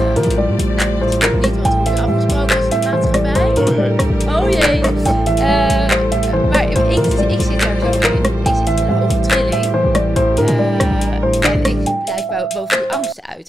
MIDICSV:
0, 0, Header, 1, 6, 480
1, 0, Start_track
1, 0, Tempo, 425532
1, 1863, Time_signature, 4, 2, 24, 8
1, 14804, End_track
2, 0, Start_track
2, 0, Title_t, "Upright piano"
2, 0, Program_c, 0, 0
2, 0, Note_on_c, 0, 72, 93
2, 138, Note_off_c, 0, 72, 0
2, 184, Note_on_c, 0, 70, 83
2, 376, Note_off_c, 0, 70, 0
2, 424, Note_on_c, 0, 74, 86
2, 1100, Note_off_c, 0, 74, 0
2, 1144, Note_on_c, 0, 72, 76
2, 1336, Note_off_c, 0, 72, 0
2, 1382, Note_on_c, 0, 70, 79
2, 1575, Note_off_c, 0, 70, 0
2, 1861, Note_on_c, 0, 79, 101
2, 2055, Note_off_c, 0, 79, 0
2, 2101, Note_on_c, 0, 76, 84
2, 2294, Note_off_c, 0, 76, 0
2, 2347, Note_on_c, 0, 76, 77
2, 2796, Note_off_c, 0, 76, 0
2, 2826, Note_on_c, 0, 72, 92
2, 3017, Note_off_c, 0, 72, 0
2, 3064, Note_on_c, 0, 76, 83
2, 3256, Note_off_c, 0, 76, 0
2, 3302, Note_on_c, 0, 72, 91
2, 3495, Note_off_c, 0, 72, 0
2, 3547, Note_on_c, 0, 74, 81
2, 3738, Note_off_c, 0, 74, 0
2, 3785, Note_on_c, 0, 72, 101
2, 3977, Note_off_c, 0, 72, 0
2, 4026, Note_on_c, 0, 70, 89
2, 4217, Note_off_c, 0, 70, 0
2, 4263, Note_on_c, 0, 74, 78
2, 4940, Note_off_c, 0, 74, 0
2, 4985, Note_on_c, 0, 72, 74
2, 5176, Note_off_c, 0, 72, 0
2, 5224, Note_on_c, 0, 74, 83
2, 5675, Note_off_c, 0, 74, 0
2, 5704, Note_on_c, 0, 79, 93
2, 5896, Note_off_c, 0, 79, 0
2, 5942, Note_on_c, 0, 76, 76
2, 6135, Note_off_c, 0, 76, 0
2, 6182, Note_on_c, 0, 76, 82
2, 6634, Note_off_c, 0, 76, 0
2, 6664, Note_on_c, 0, 72, 89
2, 6856, Note_off_c, 0, 72, 0
2, 6898, Note_on_c, 0, 76, 76
2, 7093, Note_off_c, 0, 76, 0
2, 7142, Note_on_c, 0, 72, 87
2, 7335, Note_off_c, 0, 72, 0
2, 7381, Note_on_c, 0, 74, 78
2, 7574, Note_off_c, 0, 74, 0
2, 7622, Note_on_c, 0, 72, 93
2, 7815, Note_off_c, 0, 72, 0
2, 7860, Note_on_c, 0, 70, 84
2, 8054, Note_off_c, 0, 70, 0
2, 8102, Note_on_c, 0, 74, 85
2, 8780, Note_off_c, 0, 74, 0
2, 8823, Note_on_c, 0, 72, 78
2, 9015, Note_off_c, 0, 72, 0
2, 9062, Note_on_c, 0, 70, 80
2, 9255, Note_off_c, 0, 70, 0
2, 9541, Note_on_c, 0, 79, 101
2, 9734, Note_off_c, 0, 79, 0
2, 9780, Note_on_c, 0, 76, 83
2, 9974, Note_off_c, 0, 76, 0
2, 10025, Note_on_c, 0, 76, 75
2, 10475, Note_off_c, 0, 76, 0
2, 10505, Note_on_c, 0, 72, 92
2, 10696, Note_off_c, 0, 72, 0
2, 10744, Note_on_c, 0, 76, 83
2, 10936, Note_off_c, 0, 76, 0
2, 10984, Note_on_c, 0, 72, 92
2, 11176, Note_off_c, 0, 72, 0
2, 11224, Note_on_c, 0, 74, 79
2, 11416, Note_off_c, 0, 74, 0
2, 11462, Note_on_c, 0, 72, 101
2, 11655, Note_off_c, 0, 72, 0
2, 11705, Note_on_c, 0, 70, 90
2, 11897, Note_off_c, 0, 70, 0
2, 11944, Note_on_c, 0, 74, 78
2, 12620, Note_off_c, 0, 74, 0
2, 12666, Note_on_c, 0, 72, 79
2, 12857, Note_off_c, 0, 72, 0
2, 12906, Note_on_c, 0, 74, 86
2, 13356, Note_off_c, 0, 74, 0
2, 13384, Note_on_c, 0, 79, 92
2, 13576, Note_off_c, 0, 79, 0
2, 13621, Note_on_c, 0, 76, 76
2, 13815, Note_off_c, 0, 76, 0
2, 13864, Note_on_c, 0, 76, 78
2, 14315, Note_off_c, 0, 76, 0
2, 14346, Note_on_c, 0, 72, 86
2, 14537, Note_off_c, 0, 72, 0
2, 14580, Note_on_c, 0, 76, 75
2, 14774, Note_off_c, 0, 76, 0
2, 14804, End_track
3, 0, Start_track
3, 0, Title_t, "String section"
3, 0, Program_c, 1, 48
3, 0, Note_on_c, 1, 57, 79
3, 0, Note_on_c, 1, 67, 72
3, 0, Note_on_c, 1, 72, 72
3, 0, Note_on_c, 1, 74, 86
3, 1824, Note_off_c, 1, 57, 0
3, 1825, Note_off_c, 1, 67, 0
3, 1844, Note_off_c, 1, 74, 0
3, 1862, Note_on_c, 1, 67, 74
3, 1863, Note_on_c, 1, 69, 81
3, 3745, Note_off_c, 1, 72, 0
3, 3763, Note_off_c, 1, 67, 0
3, 3781, Note_on_c, 1, 67, 72
3, 3782, Note_on_c, 1, 70, 86
3, 5683, Note_off_c, 1, 67, 0
3, 5684, Note_off_c, 1, 70, 0
3, 5703, Note_on_c, 1, 67, 72
3, 5703, Note_on_c, 1, 72, 87
3, 7604, Note_off_c, 1, 67, 0
3, 7623, Note_on_c, 1, 67, 70
3, 7623, Note_on_c, 1, 74, 86
3, 9524, Note_off_c, 1, 67, 0
3, 9524, Note_off_c, 1, 74, 0
3, 9545, Note_on_c, 1, 67, 69
3, 11418, Note_off_c, 1, 72, 0
3, 11465, Note_on_c, 1, 70, 86
3, 13338, Note_off_c, 1, 69, 0
3, 13346, Note_off_c, 1, 67, 0
3, 13365, Note_off_c, 1, 70, 0
3, 14804, End_track
4, 0, Start_track
4, 0, Title_t, "Grand piano"
4, 0, Program_c, 2, 0
4, 0, Note_on_c, 2, 45, 98
4, 156, Control_c, 2, 64, 127
4, 182, Note_on_c, 2, 53, 86
4, 425, Note_on_c, 2, 55, 90
4, 1129, Note_off_c, 2, 45, 0
4, 1146, Note_on_c, 2, 45, 78
4, 1366, Note_off_c, 2, 53, 0
4, 1383, Note_on_c, 2, 53, 79
4, 1607, Note_off_c, 2, 55, 0
4, 1624, Note_on_c, 2, 55, 87
4, 1843, Note_off_c, 2, 45, 0
4, 1860, Note_on_c, 2, 45, 89
4, 1863, Note_off_c, 2, 53, 0
4, 1864, Note_off_c, 2, 55, 0
4, 1877, Control_c, 2, 64, 0
4, 2045, Control_c, 2, 64, 127
4, 2104, Note_on_c, 2, 52, 78
4, 2344, Note_on_c, 2, 55, 85
4, 3046, Note_off_c, 2, 45, 0
4, 3063, Note_on_c, 2, 45, 73
4, 3286, Note_off_c, 2, 52, 0
4, 3303, Note_on_c, 2, 52, 86
4, 3528, Note_off_c, 2, 55, 0
4, 3545, Note_on_c, 2, 55, 86
4, 3766, Note_off_c, 2, 45, 0
4, 3783, Note_off_c, 2, 52, 0
4, 3783, Note_on_c, 2, 45, 93
4, 3784, Note_off_c, 2, 55, 0
4, 3800, Control_c, 2, 64, 0
4, 3994, Control_c, 2, 64, 127
4, 4024, Note_on_c, 2, 50, 74
4, 4265, Note_on_c, 2, 55, 90
4, 4965, Note_off_c, 2, 45, 0
4, 4982, Note_on_c, 2, 45, 80
4, 5203, Note_off_c, 2, 50, 0
4, 5220, Note_on_c, 2, 50, 87
4, 5444, Note_off_c, 2, 55, 0
4, 5461, Note_on_c, 2, 55, 81
4, 5687, Note_off_c, 2, 45, 0
4, 5702, Note_off_c, 2, 50, 0
4, 5702, Note_off_c, 2, 55, 0
4, 5704, Note_on_c, 2, 45, 92
4, 5720, Control_c, 2, 64, 0
4, 5903, Control_c, 2, 64, 127
4, 5941, Note_on_c, 2, 52, 76
4, 6181, Note_on_c, 2, 55, 91
4, 6888, Note_off_c, 2, 45, 0
4, 6905, Note_on_c, 2, 45, 76
4, 7126, Note_off_c, 2, 52, 0
4, 7143, Note_on_c, 2, 52, 89
4, 7364, Note_off_c, 2, 55, 0
4, 7381, Note_on_c, 2, 55, 84
4, 7604, Note_off_c, 2, 45, 0
4, 7621, Note_on_c, 2, 45, 98
4, 7622, Note_off_c, 2, 55, 0
4, 7623, Note_off_c, 2, 52, 0
4, 7636, Control_c, 2, 64, 0
4, 7860, Note_on_c, 2, 53, 85
4, 7869, Control_c, 2, 64, 127
4, 8105, Note_on_c, 2, 55, 87
4, 8807, Note_off_c, 2, 45, 0
4, 8823, Note_on_c, 2, 45, 77
4, 9045, Note_off_c, 2, 53, 0
4, 9062, Note_on_c, 2, 53, 81
4, 9287, Note_off_c, 2, 55, 0
4, 9304, Note_on_c, 2, 55, 92
4, 9523, Note_off_c, 2, 45, 0
4, 9540, Note_on_c, 2, 45, 90
4, 9542, Note_off_c, 2, 53, 0
4, 9543, Note_off_c, 2, 55, 0
4, 9556, Control_c, 2, 64, 0
4, 9731, Control_c, 2, 64, 127
4, 9781, Note_on_c, 2, 52, 84
4, 10022, Note_on_c, 2, 55, 88
4, 10725, Note_off_c, 2, 45, 0
4, 10742, Note_on_c, 2, 45, 77
4, 10964, Note_off_c, 2, 52, 0
4, 10981, Note_on_c, 2, 52, 87
4, 11205, Note_off_c, 2, 55, 0
4, 11222, Note_on_c, 2, 55, 83
4, 11444, Note_off_c, 2, 45, 0
4, 11461, Note_on_c, 2, 45, 94
4, 11462, Note_off_c, 2, 52, 0
4, 11462, Note_off_c, 2, 55, 0
4, 11477, Control_c, 2, 64, 0
4, 11649, Control_c, 2, 64, 127
4, 11703, Note_on_c, 2, 50, 77
4, 11944, Note_on_c, 2, 55, 88
4, 12647, Note_off_c, 2, 45, 0
4, 12663, Note_on_c, 2, 45, 80
4, 12884, Note_off_c, 2, 50, 0
4, 12901, Note_on_c, 2, 50, 88
4, 13125, Note_off_c, 2, 55, 0
4, 13142, Note_on_c, 2, 55, 80
4, 13382, Note_off_c, 2, 50, 0
4, 13382, Note_off_c, 2, 55, 0
4, 13383, Note_off_c, 2, 45, 0
4, 13398, Control_c, 2, 64, 0
4, 13621, Control_c, 2, 64, 127
4, 14804, End_track
5, 0, Start_track
5, 0, Title_t, "808-style bass"
5, 0, Program_c, 3, 38
5, 0, Note_on_c, 3, 33, 110
5, 184, Note_on_c, 3, 52, 97
5, 201, Note_off_c, 3, 33, 0
5, 298, Note_off_c, 3, 52, 0
5, 304, Note_on_c, 3, 33, 107
5, 544, Note_on_c, 3, 45, 100
5, 561, Note_off_c, 3, 33, 0
5, 657, Note_off_c, 3, 45, 0
5, 663, Note_on_c, 3, 33, 105
5, 1469, Note_off_c, 3, 33, 0
5, 1503, Note_on_c, 3, 33, 103
5, 1849, Note_off_c, 3, 33, 0
5, 1863, Note_on_c, 3, 33, 111
5, 2343, Note_on_c, 3, 45, 98
5, 2360, Note_off_c, 3, 33, 0
5, 2571, Note_off_c, 3, 45, 0
5, 2582, Note_on_c, 3, 33, 109
5, 2823, Note_on_c, 3, 31, 102
5, 2840, Note_off_c, 3, 33, 0
5, 2943, Note_on_c, 3, 33, 104
5, 2960, Note_off_c, 3, 31, 0
5, 3057, Note_off_c, 3, 33, 0
5, 3424, Note_on_c, 3, 33, 104
5, 3769, Note_off_c, 3, 33, 0
5, 3783, Note_on_c, 3, 33, 114
5, 4023, Note_on_c, 3, 45, 102
5, 4040, Note_off_c, 3, 33, 0
5, 4137, Note_off_c, 3, 45, 0
5, 4142, Note_on_c, 3, 45, 102
5, 4488, Note_off_c, 3, 45, 0
5, 4502, Note_on_c, 3, 36, 104
5, 4615, Note_off_c, 3, 36, 0
5, 4622, Note_on_c, 3, 33, 105
5, 5103, Note_on_c, 3, 31, 100
5, 5120, Note_off_c, 3, 33, 0
5, 5222, Note_on_c, 3, 33, 106
5, 5239, Note_off_c, 3, 31, 0
5, 5337, Note_off_c, 3, 33, 0
5, 5343, Note_on_c, 3, 33, 100
5, 5688, Note_off_c, 3, 33, 0
5, 5703, Note_on_c, 3, 33, 115
5, 6394, Note_off_c, 3, 33, 0
5, 6422, Note_on_c, 3, 33, 107
5, 7229, Note_off_c, 3, 33, 0
5, 7263, Note_on_c, 3, 33, 106
5, 7502, Note_on_c, 3, 31, 103
5, 7519, Note_off_c, 3, 33, 0
5, 7616, Note_off_c, 3, 31, 0
5, 7623, Note_on_c, 3, 33, 112
5, 7863, Note_on_c, 3, 52, 100
5, 7880, Note_off_c, 3, 33, 0
5, 7977, Note_off_c, 3, 52, 0
5, 7983, Note_on_c, 3, 33, 105
5, 8223, Note_on_c, 3, 45, 101
5, 8240, Note_off_c, 3, 33, 0
5, 8337, Note_off_c, 3, 45, 0
5, 8343, Note_on_c, 3, 33, 108
5, 9150, Note_off_c, 3, 33, 0
5, 9183, Note_on_c, 3, 33, 104
5, 9529, Note_off_c, 3, 33, 0
5, 9543, Note_on_c, 3, 33, 110
5, 10024, Note_on_c, 3, 45, 99
5, 10041, Note_off_c, 3, 33, 0
5, 10251, Note_off_c, 3, 45, 0
5, 10264, Note_on_c, 3, 33, 112
5, 10504, Note_on_c, 3, 31, 102
5, 10521, Note_off_c, 3, 33, 0
5, 10624, Note_on_c, 3, 33, 100
5, 10640, Note_off_c, 3, 31, 0
5, 10737, Note_off_c, 3, 33, 0
5, 11104, Note_on_c, 3, 33, 101
5, 11449, Note_off_c, 3, 33, 0
5, 11464, Note_on_c, 3, 33, 107
5, 11704, Note_on_c, 3, 45, 100
5, 11720, Note_off_c, 3, 33, 0
5, 11817, Note_off_c, 3, 45, 0
5, 11823, Note_on_c, 3, 45, 104
5, 12169, Note_off_c, 3, 45, 0
5, 12183, Note_on_c, 3, 36, 101
5, 12298, Note_off_c, 3, 36, 0
5, 12303, Note_on_c, 3, 33, 106
5, 12783, Note_on_c, 3, 31, 98
5, 12800, Note_off_c, 3, 33, 0
5, 12903, Note_on_c, 3, 33, 105
5, 12920, Note_off_c, 3, 31, 0
5, 13017, Note_off_c, 3, 33, 0
5, 13023, Note_on_c, 3, 33, 102
5, 13369, Note_off_c, 3, 33, 0
5, 14804, End_track
6, 0, Start_track
6, 0, Title_t, "Drums"
6, 183, Note_on_c, 9, 42, 46
6, 264, Note_off_c, 9, 42, 0
6, 264, Note_on_c, 9, 42, 62
6, 344, Note_off_c, 9, 42, 0
6, 344, Note_on_c, 9, 42, 74
6, 457, Note_off_c, 9, 42, 0
6, 670, Note_on_c, 9, 42, 83
6, 783, Note_off_c, 9, 42, 0
6, 903, Note_on_c, 9, 39, 71
6, 904, Note_on_c, 9, 42, 76
6, 1016, Note_off_c, 9, 39, 0
6, 1017, Note_off_c, 9, 42, 0
6, 1265, Note_on_c, 9, 42, 76
6, 1378, Note_off_c, 9, 42, 0
6, 1382, Note_on_c, 9, 39, 124
6, 1495, Note_off_c, 9, 39, 0
6, 1622, Note_on_c, 9, 37, 100
6, 1622, Note_on_c, 9, 42, 86
6, 1735, Note_off_c, 9, 37, 0
6, 1735, Note_off_c, 9, 42, 0
6, 1862, Note_on_c, 9, 42, 71
6, 1974, Note_off_c, 9, 42, 0
6, 2097, Note_on_c, 9, 42, 74
6, 2209, Note_off_c, 9, 42, 0
6, 2219, Note_on_c, 9, 42, 76
6, 2332, Note_off_c, 9, 42, 0
6, 2590, Note_on_c, 9, 42, 85
6, 2703, Note_off_c, 9, 42, 0
6, 2823, Note_on_c, 9, 39, 124
6, 2936, Note_off_c, 9, 39, 0
6, 3062, Note_on_c, 9, 42, 74
6, 3175, Note_off_c, 9, 42, 0
6, 3186, Note_on_c, 9, 42, 82
6, 3299, Note_off_c, 9, 42, 0
6, 3542, Note_on_c, 9, 42, 84
6, 3543, Note_on_c, 9, 37, 98
6, 3655, Note_off_c, 9, 42, 0
6, 3656, Note_off_c, 9, 37, 0
6, 3782, Note_on_c, 9, 42, 72
6, 3894, Note_off_c, 9, 42, 0
6, 4016, Note_on_c, 9, 42, 75
6, 4129, Note_off_c, 9, 42, 0
6, 4138, Note_on_c, 9, 42, 75
6, 4251, Note_off_c, 9, 42, 0
6, 4501, Note_on_c, 9, 37, 88
6, 4509, Note_on_c, 9, 42, 82
6, 4614, Note_off_c, 9, 37, 0
6, 4621, Note_off_c, 9, 42, 0
6, 4744, Note_on_c, 9, 42, 75
6, 4856, Note_off_c, 9, 42, 0
6, 5106, Note_on_c, 9, 42, 75
6, 5219, Note_off_c, 9, 42, 0
6, 5222, Note_on_c, 9, 39, 121
6, 5334, Note_off_c, 9, 39, 0
6, 5462, Note_on_c, 9, 42, 85
6, 5463, Note_on_c, 9, 37, 101
6, 5575, Note_off_c, 9, 37, 0
6, 5575, Note_off_c, 9, 42, 0
6, 5702, Note_on_c, 9, 42, 70
6, 5815, Note_off_c, 9, 42, 0
6, 5936, Note_on_c, 9, 42, 72
6, 6049, Note_off_c, 9, 42, 0
6, 6058, Note_on_c, 9, 42, 76
6, 6171, Note_off_c, 9, 42, 0
6, 6429, Note_on_c, 9, 42, 85
6, 6542, Note_off_c, 9, 42, 0
6, 6662, Note_on_c, 9, 39, 118
6, 6775, Note_off_c, 9, 39, 0
6, 6902, Note_on_c, 9, 42, 76
6, 7014, Note_off_c, 9, 42, 0
6, 7026, Note_on_c, 9, 42, 85
6, 7139, Note_off_c, 9, 42, 0
6, 7382, Note_on_c, 9, 42, 85
6, 7383, Note_on_c, 9, 37, 102
6, 7495, Note_off_c, 9, 42, 0
6, 7496, Note_off_c, 9, 37, 0
6, 7622, Note_on_c, 9, 42, 68
6, 7735, Note_off_c, 9, 42, 0
6, 7862, Note_on_c, 9, 42, 47
6, 7943, Note_off_c, 9, 42, 0
6, 7943, Note_on_c, 9, 42, 61
6, 8023, Note_off_c, 9, 42, 0
6, 8023, Note_on_c, 9, 42, 73
6, 8136, Note_off_c, 9, 42, 0
6, 8348, Note_on_c, 9, 42, 80
6, 8461, Note_off_c, 9, 42, 0
6, 8583, Note_on_c, 9, 39, 73
6, 8584, Note_on_c, 9, 42, 76
6, 8696, Note_off_c, 9, 39, 0
6, 8697, Note_off_c, 9, 42, 0
6, 8946, Note_on_c, 9, 42, 77
6, 9059, Note_off_c, 9, 42, 0
6, 9062, Note_on_c, 9, 39, 123
6, 9175, Note_off_c, 9, 39, 0
6, 9302, Note_on_c, 9, 37, 96
6, 9302, Note_on_c, 9, 42, 88
6, 9415, Note_off_c, 9, 37, 0
6, 9415, Note_off_c, 9, 42, 0
6, 9542, Note_on_c, 9, 42, 70
6, 9655, Note_off_c, 9, 42, 0
6, 9776, Note_on_c, 9, 42, 75
6, 9889, Note_off_c, 9, 42, 0
6, 9899, Note_on_c, 9, 42, 80
6, 10012, Note_off_c, 9, 42, 0
6, 10270, Note_on_c, 9, 42, 79
6, 10382, Note_off_c, 9, 42, 0
6, 10504, Note_on_c, 9, 39, 119
6, 10616, Note_off_c, 9, 39, 0
6, 10742, Note_on_c, 9, 42, 72
6, 10855, Note_off_c, 9, 42, 0
6, 10866, Note_on_c, 9, 42, 82
6, 10979, Note_off_c, 9, 42, 0
6, 11223, Note_on_c, 9, 37, 99
6, 11223, Note_on_c, 9, 42, 85
6, 11335, Note_off_c, 9, 42, 0
6, 11336, Note_off_c, 9, 37, 0
6, 11463, Note_on_c, 9, 42, 72
6, 11576, Note_off_c, 9, 42, 0
6, 11696, Note_on_c, 9, 42, 73
6, 11809, Note_off_c, 9, 42, 0
6, 11819, Note_on_c, 9, 42, 77
6, 11932, Note_off_c, 9, 42, 0
6, 12182, Note_on_c, 9, 37, 90
6, 12190, Note_on_c, 9, 42, 82
6, 12295, Note_off_c, 9, 37, 0
6, 12302, Note_off_c, 9, 42, 0
6, 12424, Note_on_c, 9, 42, 78
6, 12537, Note_off_c, 9, 42, 0
6, 12786, Note_on_c, 9, 42, 76
6, 12898, Note_off_c, 9, 42, 0
6, 12902, Note_on_c, 9, 39, 125
6, 13015, Note_off_c, 9, 39, 0
6, 13142, Note_on_c, 9, 37, 101
6, 13142, Note_on_c, 9, 42, 86
6, 13255, Note_off_c, 9, 37, 0
6, 13255, Note_off_c, 9, 42, 0
6, 13381, Note_on_c, 9, 42, 69
6, 13494, Note_off_c, 9, 42, 0
6, 13616, Note_on_c, 9, 42, 74
6, 13729, Note_off_c, 9, 42, 0
6, 13738, Note_on_c, 9, 42, 76
6, 13851, Note_off_c, 9, 42, 0
6, 14110, Note_on_c, 9, 42, 80
6, 14222, Note_off_c, 9, 42, 0
6, 14342, Note_on_c, 9, 39, 115
6, 14455, Note_off_c, 9, 39, 0
6, 14581, Note_on_c, 9, 42, 73
6, 14693, Note_off_c, 9, 42, 0
6, 14706, Note_on_c, 9, 42, 82
6, 14804, Note_off_c, 9, 42, 0
6, 14804, End_track
0, 0, End_of_file